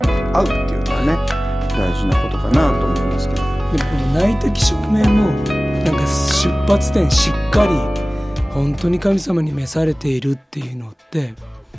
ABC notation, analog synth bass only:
X:1
M:6/8
L:1/8
Q:3/8=48
K:C#dor
V:1 name="Analog synth bass" clef=bass
F,,,4- F,,, =G,,, | F,,,4- F,,, =D,, | C,,4- C,, G,,, | =G,,,4- G,,, ^G,,, |]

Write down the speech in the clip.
合うっていうのはね大事なことかなと思いますけど。でもこの内的証明もなんか出発点しっかり本当に神様に召されているっていうのって